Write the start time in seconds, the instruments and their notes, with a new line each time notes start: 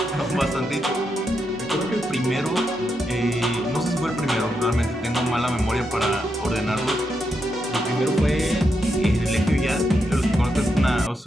Already playing: analog synth bass B1, ambient pad B3, grand piano C#5
0.08 supersaw synth F#4, synth arpeggio sound B4, closed hi-hat
0.19 synth arpeggio sound B3, supersaw synth D5
0.30 supersaw synth F#4, synth arpeggio sound F#4, closed hi-hat
0.41 analog synth bass G1, synth arpeggio sound B2, supersaw synth C#5, grand piano E5, closed hi-hat
0.51 supersaw synth G4, synth arpeggio sound B4, closed hi-hat
0.62 synth arpeggio sound F#4, supersaw synth B4
0.73 supersaw synth G4, synth arpeggio sound B4, closed hi-hat
0.84 synth arpeggio sound B3, supersaw synth G4, grand piano F#5, clap, closed hi-hat
0.95 synth arpeggio sound F#4, supersaw synth G4, closed hi-hat
1.05 synth arpeggio sound B2, supersaw synth G4
1.16 supersaw synth G4, synth arpeggio sound B4, closed hi-hat
1.27 analog synth bass F#1, ambient pad F#3 A#3 C#4, synth arpeggio sound A#3, supersaw synth C#5, closed hi-hat
1.38 supersaw synth F#4, synth arpeggio sound F#4, closed hi-hat
1.49 synth arpeggio sound A#2, supersaw synth F#4
1.59 synth arpeggio sound A#4, supersaw synth C#5, closed hi-hat
1.70 supersaw synth F#4, synth arpeggio sound F#4, clap, closed hi-hat
1.81 supersaw synth F#4, synth arpeggio sound A#4, closed hi-hat
1.92 synth arpeggio sound A#3, supersaw synth C#5
2.03 synth arpeggio sound F#4, supersaw synth F#4, closed hi-hat
2.13 synth arpeggio sound A#2, supersaw synth C#5, closed hi-hat
2.24 supersaw synth F#4, synth arpeggio sound A#4, closed hi-hat
2.35 synth arpeggio sound F#4, supersaw synth C#5
2.46 supersaw synth F#4, synth arpeggio sound A#4, closed hi-hat
2.56 synth arpeggio sound A#3, supersaw synth F#4, clap, closed hi-hat
2.67 synth arpeggio sound F#4, supersaw synth C#5, closed hi-hat
2.78 synth arpeggio sound A#2, supersaw synth F#4
2.89 supersaw synth F#4, synth arpeggio sound A#4, closed hi-hat
3.00 analog synth bass B1, ambient pad B3 D4, synth arpeggio sound F#4, supersaw synth D5, closed hi-hat
3.10 supersaw synth F#4, synth arpeggio sound B4, closed hi-hat
3.21 synth arpeggio sound B3, supersaw synth F#4
3.32 synth arpeggio sound F#4, supersaw synth E5, closed hi-hat
3.43 synth arpeggio sound B2, supersaw synth F#4, clap, closed hi-hat
3.54 supersaw synth F#4, synth arpeggio sound B4, closed hi-hat
3.64 synth arpeggio sound F#4, supersaw synth D5
3.75 supersaw synth F#4, synth arpeggio sound B4, closed hi-hat
3.86 synth arpeggio sound B3, supersaw synth D5, closed hi-hat
3.97 supersaw synth F#4, synth arpeggio sound F#4, closed hi-hat
4.07 synth arpeggio sound B2, supersaw synth E5
4.18 supersaw synth F#4, synth arpeggio sound B4, closed hi-hat
4.29 supersaw synth F#4, synth arpeggio sound F#4, clap, closed hi-hat
4.40 synth arpeggio sound B4, supersaw synth D5, closed hi-hat
4.51 synth arpeggio sound B3, supersaw synth F#4
4.61 supersaw synth F#4, synth arpeggio sound F#4, closed hi-hat
4.72 analog synth bass E2, synth arpeggio sound B2, ambient pad E4, supersaw synth E5, closed hi-hat
4.83 supersaw synth E4, synth arpeggio sound B4, closed hi-hat
4.94 supersaw synth E4, synth arpeggio sound F#4
5.05 synth arpeggio sound B4, supersaw synth F#5, closed hi-hat
5.16 synth arpeggio sound B3, supersaw synth E4, clap, closed hi-hat
5.26 supersaw synth E4, synth arpeggio sound F#4, closed hi-hat
5.37 synth arpeggio sound B2, supersaw synth E5
5.48 supersaw synth E4, synth arpeggio sound B4, closed hi-hat
5.59 analog synth bass C#2, synth arpeggio sound F#4, supersaw synth E5, closed hi-hat
5.69 supersaw synth G4, synth arpeggio sound B4, closed hi-hat
5.80 synth arpeggio sound B3, supersaw synth F#5
5.91 synth arpeggio sound F#4, supersaw synth G4, closed hi-hat
6.02 synth arpeggio sound B2, supersaw synth G4, clap, closed hi-hat
6.13 synth arpeggio sound B4, supersaw synth E5, closed hi-hat
6.23 synth arpeggio sound F#4, supersaw synth G4
6.34 supersaw synth G4, synth arpeggio sound B4, closed hi-hat
6.45 analog synth bass B1, synth arpeggio sound B3, ambient pad B3, supersaw synth D5, closed hi-hat
6.56 synth arpeggio sound F#4, supersaw synth F#4, closed hi-hat
6.67 synth arpeggio sound B2, supersaw synth F#4
6.77 synth arpeggio sound B4, supersaw synth E5, clap, closed hi-hat
6.88 synth arpeggio sound F#4, supersaw synth F#4, clap, closed hi-hat
6.99 supersaw synth F#4, synth arpeggio sound B4, closed hi-hat
7.10 synth arpeggio sound B3, supersaw synth D5
7.21 supersaw synth F#4, synth arpeggio sound F#4, closed hi-hat
7.31 analog synth bass G1, synth arpeggio sound B2, supersaw synth B4, closed hi-hat, swell
7.42 supersaw synth G4, synth arpeggio sound B4, closed hi-hat
7.53 supersaw synth A#4, synth arpeggio sound B4
7.64 synth arpeggio sound B3, supersaw synth G4, closed hi-hat
7.75 synth arpeggio sound E4, supersaw synth G4, clap, closed hi-hat
7.85 synth arpeggio sound E4, supersaw synth G4, closed hi-hat
7.96 synth arpeggio sound D4, supersaw synth G4
8.07 synth arpeggio sound F#4, supersaw synth G4, closed hi-hat
8.18 ambient pad F#3 A#3 C#4, synth arpeggio sound A#3, supersaw synth C#5, kick, snare, closed hi-hat
8.29 analog synth bass F#1, synth arpeggio sound F#4, supersaw synth F#4, closed hi-hat
8.39 analog synth bass F#1, synth arpeggio sound A#2, supersaw synth F#4, open hi-hat
8.50 analog synth bass F#1, synth arpeggio sound A#4, supersaw synth C#5, snare, closed hi-hat
8.61 synth arpeggio sound F#4, supersaw synth F#4, kick, closed hi-hat
8.72 analog synth bass F#1, supersaw synth F#4, synth arpeggio sound A#4, closed hi-hat
8.82 analog synth bass F#1, synth arpeggio sound A#3, supersaw synth C#5, snare, open hi-hat
8.93 analog synth bass F#1, synth arpeggio sound F#4, supersaw synth F#4, closed hi-hat
9.04 synth arpeggio sound A#2, supersaw synth C#5, kick, snare, closed hi-hat
9.15 analog synth bass F#1, supersaw synth F#4, synth arpeggio sound A#4, closed hi-hat
9.26 analog synth bass F#1, synth arpeggio sound F#4, supersaw synth C#5, open hi-hat
9.36 analog synth bass F#2, supersaw synth F#4, synth arpeggio sound A#4, snare, closed hi-hat
9.47 synth arpeggio sound A#3, supersaw synth F#4, kick, closed hi-hat
9.58 analog synth bass F#1, synth arpeggio sound F#4, supersaw synth C#5, closed hi-hat
9.69 analog synth bass F#1, synth arpeggio sound A#2, supersaw synth F#4, open hi-hat
9.80 analog synth bass F#1, supersaw synth F#4, synth arpeggio sound A#4, closed hi-hat
9.90 ambient pad B3 D4, synth arpeggio sound F#4, supersaw synth D5, kick, snare, closed hi-hat
10.01 analog synth bass B1, supersaw synth F#4, synth arpeggio sound B4, closed hi-hat
10.12 analog synth bass B1, synth arpeggio sound B3, supersaw synth F#4, kick, open hi-hat
10.23 analog synth bass B1, synth arpeggio sound F#4, supersaw synth E5, snare, closed hi-hat
10.34 synth arpeggio sound B2, supersaw synth F#4, kick, closed hi-hat
10.44 analog synth bass B1, supersaw synth F#4, synth arpeggio sound B4, closed hi-hat
10.55 analog synth bass B1, synth arpeggio sound F#4, supersaw synth D5, snare, open hi-hat
10.66 analog synth bass B1, supersaw synth F#4, synth arpeggio sound B4, closed hi-hat
10.77 synth arpeggio sound B3, supersaw synth D5, kick, snare, closed hi-hat
10.87 analog synth bass B1, synth arpeggio sound F#4, supersaw synth F#4, closed hi-hat
10.98 analog synth bass B1, synth arpeggio sound B2, supersaw synth E5, open hi-hat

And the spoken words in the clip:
son bastantitos. Me acuerdo que el primero, eh, no sé si fue el primero, realmente tengo mala memoria para ordenarlos. Pero el primero fue en el eje vial, de los que conozcan es, una, es